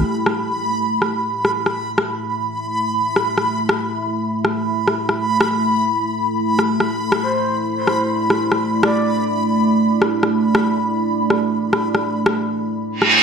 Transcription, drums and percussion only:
0.26 cross-stick medium
1.02 cross-stick soft
1.45 cross-stick medium
1.66 cross-stick soft
1.98 cross-stick medium
3.16 cross-stick medium
3.38 cross-stick soft
3.69 cross-stick medium
4.45 cross-stick medium
4.88 cross-stick medium
5.09 cross-stick soft
5.41 cross-stick medium
6.59 cross-stick medium
6.80 cross-stick soft
7.12 cross-stick medium
7.87 cross-stick medium
8.30 cross-stick medium
8.52 cross-stick soft
8.83 cross-stick medium
10.02 cross-stick medium
10.23 cross-stick soft
10.55 cross-stick medium
11.30 cross-stick medium
11.73 cross-stick medium
11.95 cross-stick soft
12.26 cross-stick medium
13.02 cross-stick medium

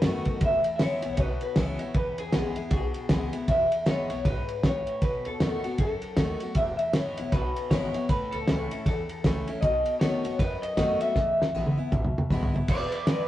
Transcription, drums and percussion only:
0.02 snare loud
0.02 ride loud
0.25 kick medium
0.25 ride medium
0.41 kick loud
0.41 ride medium
0.64 ride medium
0.79 snare loud
0.79 ride medium
1.02 ride medium
1.17 kick loud
1.17 snare soft
1.17 ride medium
1.41 ride medium
1.56 kick medium
1.56 snare loud
1.56 ride medium
1.79 ride medium
1.94 kick loud
1.94 ride medium
2.18 ride medium
2.32 snare loud
2.32 ride medium
2.56 ride medium
2.71 kick loud
2.71 snare soft
2.71 ride medium
2.94 ride medium
3.09 kick medium
3.09 snare loud
3.09 ride medium
3.33 ride medium
3.48 kick loud
3.48 ride medium
3.72 ride medium
3.86 snare loud
3.86 ride medium
4.10 ride medium
4.25 kick loud
4.25 snare soft
4.25 ride medium
4.49 ride medium
4.63 kick medium
4.63 snare loud
4.63 ride medium
4.87 ride medium
5.02 kick loud
5.02 ride medium
5.25 ride medium
5.40 snare loud
5.40 ride medium
5.64 ride medium
5.78 kick loud
5.78 ride medium
6.02 ride medium
6.17 kick medium
6.17 snare loud
6.17 ride medium
6.40 ride medium
6.55 kick loud
6.55 ride medium
6.79 ride medium
6.93 snare loud
6.93 ride medium
7.17 ride medium
7.32 kick loud
7.32 snare soft
7.32 ride medium
7.56 ride medium
7.71 kick medium
7.71 snare loud
7.71 ride medium
7.94 ride medium
8.09 kick loud
8.09 ride medium
8.32 ride medium
8.48 snare loud
8.48 ride medium
8.71 ride medium
8.86 kick loud
8.86 snare soft
8.86 ride medium
9.09 ride medium
9.24 kick medium
9.24 snare loud
9.24 ride medium
9.47 ride medium
9.62 kick loud
9.62 ride medium
9.86 ride medium
10.01 snare loud
10.01 ride medium
10.25 ride medium
10.39 kick loud
10.39 snare soft
10.39 ride loud
10.63 ride medium
10.77 kick medium
10.77 snare loud
10.77 ride medium
11.01 ride medium
11.15 kick loud
11.15 snare medium
11.42 snare medium
11.66 high tom medium
11.92 kick loud
11.92 mid tom medium
12.05 mid tom medium
12.18 mid tom medium
12.30 kick medium
12.30 floor tom medium
12.43 floor tom loud
12.56 floor tom medium
12.68 kick loud
12.68 crash loud
12.92 ride medium
13.07 snare loud
13.07 ride medium

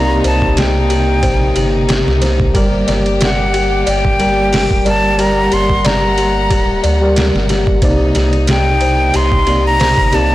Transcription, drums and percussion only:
0.24 ride medium
0.42 kick medium
0.57 snare loud
0.57 ride medium
0.90 ride medium
1.23 kick loud
1.23 ride medium
1.56 ride medium
1.89 snare loud
1.89 ride medium
2.08 snare soft
2.22 snare soft
2.22 ride medium
2.40 kick loud
2.55 kick loud
2.55 ride medium
2.88 snare soft
2.88 ride medium
3.06 ride soft
3.21 snare loud
3.21 ride medium
3.54 ride medium
3.87 ride medium
4.05 kick medium
4.20 ride medium
4.53 snare loud
4.53 open hi-hat medium
4.71 kick loud
4.86 ride medium
5.19 ride medium
5.52 ride medium
5.70 kick medium
5.85 snare loud
5.85 ride medium
6.18 ride medium
6.50 kick loud
6.50 ride medium
6.84 ride medium
7.16 snare loud
7.16 ride medium
7.36 snare soft
7.49 snare soft
7.49 ride medium
7.67 kick medium
7.82 kick loud
7.82 ride medium
8.15 snare medium
8.15 ride medium
8.33 ride soft
8.47 snare loud
8.47 ride medium
8.81 ride medium
9.14 ride medium
9.32 kick loud
9.47 ride medium
9.80 snare loud
9.80 open hi-hat medium
9.98 kick loud
10.12 ride medium

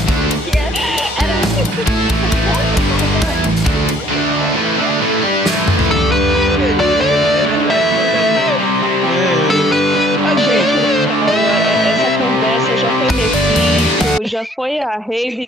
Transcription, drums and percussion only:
0.08 kick loud
0.08 ride medium
0.31 ride medium
0.53 kick loud
0.53 ride medium
0.76 ride medium
0.98 ride loud
1.20 kick loud
1.20 ride medium
1.43 snare loud
1.43 ride loud
1.65 ride medium
1.87 kick loud
1.87 ride loud
2.10 kick loud
2.10 ride medium
2.32 kick loud
2.32 ride loud
2.54 ride medium
2.77 kick loud
2.77 ride loud
2.99 ride medium
3.22 kick loud
3.22 snare loud
3.22 ride medium
3.44 ride medium
3.56 snare soft
3.66 kick loud
3.66 ride medium
3.89 ride medium
5.46 snare medium
5.68 mid tom loud
5.79 floor tom medium
13.10 kick loud
13.10 crash medium
13.33 crash medium
13.56 crash loud
13.78 crash medium
14.00 snare loud
14.00 crash loud

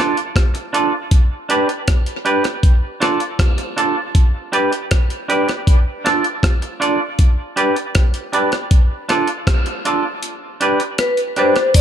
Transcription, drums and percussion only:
0.00 cross-stick medium
0.17 closed hi-hat soft
0.36 kick loud
0.36 cross-stick loud
0.36 closed hi-hat medium
0.55 closed hi-hat soft
0.74 closed hi-hat medium
1.11 kick loud
1.11 closed hi-hat medium
1.50 closed hi-hat medium
1.69 closed hi-hat soft
1.88 kick loud
1.88 cross-stick loud
1.88 closed hi-hat loud
2.06 closed hi-hat medium
2.26 closed hi-hat medium
2.44 cross-stick medium
2.44 closed hi-hat soft
2.63 kick loud
2.63 closed hi-hat medium
3.02 cross-stick medium
3.02 closed hi-hat medium
3.20 closed hi-hat soft
3.39 kick loud
3.39 cross-stick loud
3.39 closed hi-hat medium
3.58 closed hi-hat medium
3.78 closed hi-hat medium
4.15 kick loud
4.15 closed hi-hat medium
4.53 closed hi-hat medium
4.72 closed hi-hat soft
4.91 kick loud
4.91 cross-stick loud
4.91 closed hi-hat loud
5.10 closed hi-hat soft
5.30 closed hi-hat medium
5.49 cross-stick soft
5.49 closed hi-hat soft
5.67 kick loud
5.67 closed hi-hat medium
6.06 cross-stick medium
6.06 closed hi-hat medium
6.24 closed hi-hat soft
6.43 kick loud
6.43 cross-stick loud
6.43 closed hi-hat medium
6.62 closed hi-hat medium
6.82 closed hi-hat medium
7.19 kick loud
7.19 closed hi-hat medium
7.57 closed hi-hat medium
7.76 closed hi-hat soft
7.95 kick loud
7.95 cross-stick loud
7.95 closed hi-hat medium
8.14 closed hi-hat medium
8.33 closed hi-hat medium
8.52 cross-stick medium
8.52 closed hi-hat soft
8.71 kick loud
8.71 closed hi-hat medium
9.09 cross-stick medium
9.09 closed hi-hat medium
9.27 closed hi-hat soft
9.47 kick loud
9.47 cross-stick loud
9.47 closed hi-hat medium
9.66 closed hi-hat medium
9.85 closed hi-hat medium
10.23 closed hi-hat medium
10.61 closed hi-hat medium
10.80 closed hi-hat soft
10.98 cross-stick loud
10.98 closed hi-hat loud
11.17 closed hi-hat soft
11.36 closed hi-hat medium
11.56 cross-stick medium
11.56 closed hi-hat soft
11.74 kick loud
11.74 closed hi-hat loud
11.74 crash medium
11.74 cabasa medium

